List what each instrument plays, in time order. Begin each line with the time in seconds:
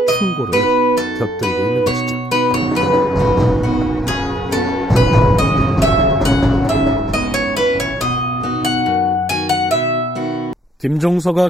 0.08 steel-string acoustic guitar B2, bouzouki D#5
0.52 steel-string acoustic guitar B3 D#4 F#4, bouzouki B4
0.97 steel-string acoustic guitar F#2, bouzouki A4
1.42 steel-string acoustic guitar B3 D#4 F#4, bouzouki B4
1.86 steel-string acoustic guitar B2, bouzouki C#5
2.31 steel-string acoustic guitar B3 D#4 F#4, bouzouki B4
2.54 bouzouki C#5
2.75 steel-string acoustic guitar F#2, bouzouki B4
3.19 steel-string acoustic guitar B3 D#4 F#4
3.63 steel-string acoustic guitar B3 D#4 F#4
4.07 steel-string acoustic guitar C#3, bouzouki G#4
4.51 steel-string acoustic guitar B3 C#4 E4, bouzouki A4
4.96 steel-string acoustic guitar G#2, bouzouki B4
5.38 steel-string acoustic guitar B3 C#4 E4, bouzouki D#5
5.82 steel-string acoustic guitar C#3, bouzouki E5
6.25 steel-string acoustic guitar B3 C#4 E4, bouzouki F#5
6.69 steel-string acoustic guitar G#2, bouzouki E5
7.13 steel-string acoustic guitar B3 C#4 E4, bouzouki D#5
7.34 bouzouki C#5
7.57 steel-string acoustic guitar B3 C#4 E4, bouzouki B4
7.80 bouzouki C#5
8.01 steel-string acoustic guitar B2, bouzouki D#5
8.43 steel-string acoustic guitar B3 D#4 F#4
8.65 bouzouki F#5
8.86 steel-string acoustic guitar F#2
9.29 steel-string acoustic guitar D#3 B3 F#4, bouzouki G#5
9.49 bouzouki F#5
9.71 steel-string acoustic guitar B2, bouzouki E5
10.15 steel-string acoustic guitar D#3 B3 F#4